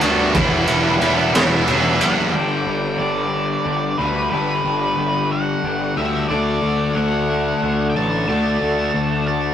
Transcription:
Already playing: overdriven electric guitar G2 D3, distorted electric guitar D3
0.01 picked electric bass D2, overdriven electric guitar B3 D4, lead electric guitar F#4 F#5, ride
0.06 overdriven electric guitar G3
0.34 picked electric bass E1, overdriven electric guitar E3 G3 B3, lead electric guitar E4 E5, kick, ride
0.38 overdriven electric guitar E4
0.67 picked electric bass E1, distorted electric guitar G3 B3 E4, ride
1.00 picked electric bass E1, overdriven electric guitar E3 G3 B3 E4, ride
1.33 overdriven electric guitar E3 G3 B3 E4, lead electric guitar E5, snare, ride
1.65 picked electric bass E1, distorted electric guitar E3 G3 B3 E4, ride
1.99 picked electric bass F#1, overdriven electric guitar G3 B3 E4, lead electric guitar F#5, ride
2.33 picked electric bass G1, overdriven electric guitar G2 D3 G3, clean electric guitar G3 B3 D4 G4, lead electric guitar G5
2.67 picked electric bass G1, clean electric guitar G3 B3 D4 G4
2.99 picked electric bass G1, clean electric guitar G3 B3 D4 G4, lead electric guitar D5
3.32 clean electric guitar G3 B3 D4 G4
3.65 picked electric bass G1, clean electric guitar G3 B3 D4 G4
3.98 picked electric bass D2, overdriven electric guitar G2 D3 G3, lead electric guitar B4
4.30 picked electric bass G1, overdriven electric guitar G2 D3, clean electric guitar G3 B3 D4 G4, lead electric guitar B4
4.34 overdriven electric guitar G3
4.64 picked electric bass G1, clean electric guitar G3 B3 D4 G4
4.97 picked electric bass G1, clean electric guitar G3 B3 D4 G4
5.31 clean electric guitar G3 B3 D4 G4, lead electric guitar F#5
5.64 picked electric bass G1, clean electric guitar G3 B3 D4 G4
5.97 picked electric bass D2, overdriven electric guitar G2 D3 G3, lead electric guitar E5
6.28 picked electric bass D2, overdriven electric guitar D3 A3 D4, clean electric guitar D3 A3 D4 F#4, lead electric guitar D5
6.62 picked electric bass D2, clean electric guitar D3 A3 D4 F#4
6.95 picked electric bass D2, clean electric guitar D3 A3 D4 F#4, lead electric guitar F#5
7.29 clean electric guitar D3 A3 D4 F#4
7.62 picked electric bass D2, clean electric guitar D3 A3 D4 F#4
7.90 lead electric guitar G5
7.95 picked electric bass A1, overdriven electric guitar D3 A3 D4, lead electric guitar A5
8.28 picked electric bass D2, clean electric guitar D3 A3 D4 F#4, overdriven electric guitar D3 A3, lead electric guitar A5
8.32 overdriven electric guitar D4
8.62 picked electric bass D2, clean electric guitar D3 A3 D4 F#4
8.94 picked electric bass D2, clean electric guitar D3 A3 D4 F#4
9.28 clean electric guitar D3 A3 D4 F#4, lead electric guitar A5

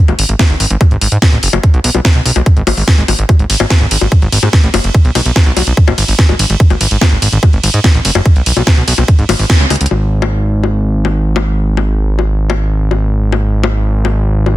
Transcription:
0.08 analog synth bass G#1, closed hi-hat, high bongo
0.19 analog synth bass G#1, open hi-hat
0.29 analog synth bass G#1, closed hi-hat
0.39 kick, snare, closed hi-hat, high bongo
0.50 analog synth bass G#1, closed hi-hat
0.60 analog synth bass G#1, open hi-hat
0.70 analog synth bass G#1, closed hi-hat
0.81 kick, closed hi-hat, high bongo
0.91 analog synth bass G#1, closed hi-hat
1.01 analog synth bass G#1, open hi-hat
1.12 analog synth bass G#2, closed hi-hat
1.22 kick, snare, closed hi-hat, high bongo
1.32 analog synth bass A1, closed hi-hat
1.43 analog synth bass F#1, open hi-hat
1.53 analog synth bass F#1, closed hi-hat, high bongo
1.63 kick, closed hi-hat
1.74 analog synth bass B1, closed hi-hat
1.84 analog synth bass B1, open hi-hat
1.95 analog synth bass B1, closed hi-hat, high bongo
2.05 kick, snare, closed hi-hat
2.15 analog synth bass B1, closed hi-hat
2.26 analog synth bass B1, open hi-hat
2.36 analog synth bass B1, closed hi-hat, high bongo
2.46 kick, closed hi-hat
2.57 analog synth bass G#1, closed hi-hat
2.67 analog synth bass G#1, open hi-hat, high bongo
2.77 analog synth bass G#1, open hi-hat
2.88 kick, snare
2.98 analog synth bass G#1, closed hi-hat
3.08 analog synth bass G#1, open hi-hat, high bongo
3.19 analog synth bass G#1, closed hi-hat
3.29 kick, closed hi-hat, high bongo
3.39 analog synth bass G#1, closed hi-hat
3.50 analog synth bass G#1, open hi-hat, ride
3.60 analog synth bass G#1, closed hi-hat, high bongo
3.70 kick, snare, closed hi-hat
3.81 analog synth bass G#1, closed hi-hat
3.91 analog synth bass G#1, open hi-hat, ride
4.01 analog synth bass G#1, closed hi-hat, high bongo
4.12 kick, closed hi-hat
4.22 analog synth bass G#1, closed hi-hat
4.32 analog synth bass G#1, open hi-hat, ride
4.43 analog synth bass G#2, closed hi-hat, high bongo
4.53 kick, snare, closed hi-hat
4.63 analog synth bass A1, closed hi-hat
4.74 analog synth bass F#1, open hi-hat, ride, high bongo
4.84 analog synth bass F#1, closed hi-hat
4.95 kick, closed hi-hat
5.05 analog synth bass B1, closed hi-hat
5.15 analog synth bass B1, open hi-hat, ride, high bongo
5.26 analog synth bass B1, closed hi-hat
5.36 kick, snare, closed hi-hat
5.46 analog synth bass B1, closed hi-hat
5.57 analog synth bass B1, open hi-hat, ride, high bongo
5.67 analog synth bass B1, closed hi-hat
5.77 kick, closed hi-hat
5.88 analog synth bass G#1, closed hi-hat, high bongo
5.98 analog synth bass G#1, open hi-hat, ride
6.08 analog synth bass G#1, open hi-hat
6.19 kick, snare
6.29 analog synth bass G#1, closed hi-hat, high bongo
6.39 analog synth bass G#1, open hi-hat, ride
6.50 analog synth bass G#1, closed hi-hat
6.60 kick, closed hi-hat
6.70 analog synth bass G#1, closed hi-hat, high bongo
6.81 analog synth bass G#1, open hi-hat, ride
6.91 analog synth bass G#1, closed hi-hat
7.01 kick, snare, closed hi-hat, high bongo
7.12 analog synth bass G#1, closed hi-hat
7.22 analog synth bass G#1, open hi-hat, ride
7.32 analog synth bass G#1, closed hi-hat
7.43 kick, closed hi-hat, high bongo
7.53 analog synth bass G#1, closed hi-hat
7.63 analog synth bass G#1, open hi-hat, ride
7.74 analog synth bass G#2, closed hi-hat
7.84 kick, snare, closed hi-hat, high bongo
7.95 analog synth bass A1, closed hi-hat
8.05 analog synth bass F#1, open hi-hat, ride
8.15 analog synth bass F#1, high bongo
8.26 kick, closed hi-hat
8.36 analog synth bass B1, closed hi-hat
8.46 analog synth bass B1, open hi-hat, ride
8.57 analog synth bass B1, closed hi-hat, high bongo
8.67 kick, snare, closed hi-hat
8.77 analog synth bass B1, closed hi-hat
8.88 analog synth bass B1, open hi-hat, ride
8.98 analog synth bass B1, closed hi-hat, high bongo
9.08 kick, closed hi-hat
9.19 analog synth bass G#1, closed hi-hat
9.29 analog synth bass G#1, open hi-hat, ride, high bongo
9.39 analog synth bass G#1, open hi-hat
9.50 kick, snare
9.60 analog synth bass C#2, closed hi-hat
9.70 analog synth bass C#2, closed hi-hat, open hi-hat, high bongo
9.76 closed hi-hat
9.81 analog synth bass C#2, closed hi-hat
9.86 closed hi-hat
9.91 analog synth bass G#1, high bongo
10.22 high bongo
10.63 high bongo
11.05 high bongo
11.36 high bongo
11.77 high bongo
12.19 high bongo
12.50 high bongo
12.91 high bongo
13.32 high bongo
13.64 high bongo
14.05 high bongo
14.46 high bongo

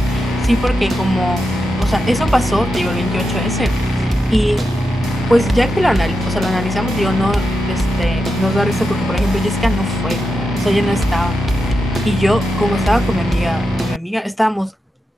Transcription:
Already playing: distorted electric guitar B1
0.00 picked electric bass B0, distorted electric guitar F#2 B2
0.44 kick, open hi-hat
0.67 kick
0.90 picked electric bass E1, snare, open hi-hat
1.36 distorted electric guitar B1 F#2 B2, open hi-hat
1.82 picked electric bass G1, kick, open hi-hat
2.28 kick, open hi-hat
2.74 picked electric bass A1, snare, open hi-hat
3.19 distorted electric guitar B1 F#2 B2, open hi-hat
3.66 picked electric bass B0, distorted electric guitar B1 F#2 B2, kick, open hi-hat
4.11 picked electric bass D1, kick, open hi-hat
4.35 kick
4.57 picked electric bass F#1, snare, open hi-hat
5.03 distorted electric guitar B1 F#2 B2, open hi-hat
5.50 picked electric bass G1, kick, open hi-hat
5.96 kick, open hi-hat
6.20 snare
6.42 picked electric bass A1, snare, open hi-hat
6.87 distorted electric guitar B1 F#2 B2, open hi-hat
7.33 picked electric bass B0, distorted electric guitar B1 F#2 B2, kick, open hi-hat
7.80 kick, open hi-hat
8.03 kick
8.25 picked electric bass E1, snare, open hi-hat
8.71 distorted electric guitar B1 F#2 B2, open hi-hat
9.18 picked electric bass G1, kick, open hi-hat
9.64 kick, open hi-hat
9.89 snare
10.10 picked electric bass A1, snare, open hi-hat
10.56 distorted electric guitar B1 F#2 B2, open hi-hat
11.01 picked electric bass B0, distorted electric guitar B1 F#2 B2, kick, open hi-hat
11.48 picked electric bass D1, kick, open hi-hat
11.71 kick
11.94 picked electric bass F#1, snare, open hi-hat
12.38 distorted electric guitar B1 F#2 B2, open hi-hat
12.86 picked electric bass G1, kick, open hi-hat
13.32 kick, open hi-hat
13.79 picked electric bass A1, snare, open hi-hat

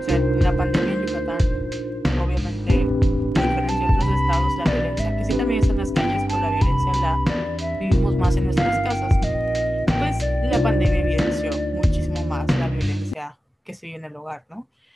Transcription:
Already playing: flute C5
0.07 upright bass C2, tine electric piano D4 D#4 F4 A#4, closed hi-hat
0.41 kick, closed hi-hat
0.74 upright bass D2, snare, closed hi-hat
1.07 closed hi-hat
1.28 muted upright bass stroke
1.40 upright bass A#1, kick, closed hi-hat
1.72 closed hi-hat
2.05 upright bass C2, snare, closed hi-hat
2.37 upright bass G#1, open hi-hat
2.68 upright bass A1, tine electric piano B3 D4 G4 B4, kick, closed hi-hat
2.75 tine electric piano C4
3.02 kick, closed hi-hat
3.35 upright bass B1, flute G5, snare, closed hi-hat
3.69 flute A5, closed hi-hat
3.89 kick
4.00 upright bass C2, flute B5, closed hi-hat
4.33 closed hi-hat
4.54 muted upright bass stroke
4.65 upright bass B1, flute D5, snare, closed hi-hat
4.97 upright bass G#1, flute E5, closed hi-hat
5.29 upright bass A1, tine electric piano C4 D4 G4 B4, closed hi-hat
5.63 kick, closed hi-hat
5.96 upright bass G1, flute G5, snare, closed hi-hat
6.29 flute A5, closed hi-hat
6.61 upright bass C2, flute B5, kick, closed hi-hat
6.94 closed hi-hat
7.26 upright bass E2, flute D5, snare, closed hi-hat
7.59 flute E5, closed hi-hat
7.80 muted upright bass stroke
7.90 upright bass C2, tine electric piano C4 D#4 F4 A#4, kick, closed hi-hat
8.24 kick, closed hi-hat
8.56 upright bass G1, flute F5, snare, closed hi-hat
8.90 flute G5, closed hi-hat
9.11 kick
9.22 upright bass A#1, flute D#5, closed hi-hat
9.55 closed hi-hat
9.87 upright bass A1, flute G5, snare, closed hi-hat
10.20 upright bass B1, flute D5, closed hi-hat
10.51 upright bass C2, tine electric piano D4 D#4 F4 C5, closed hi-hat
10.85 kick, closed hi-hat
11.18 upright bass D2, snare, closed hi-hat
11.52 closed hi-hat
11.83 upright bass D#2, kick, closed hi-hat
12.16 closed hi-hat
12.48 upright bass C2, snare, closed hi-hat
12.81 upright bass G2, open hi-hat

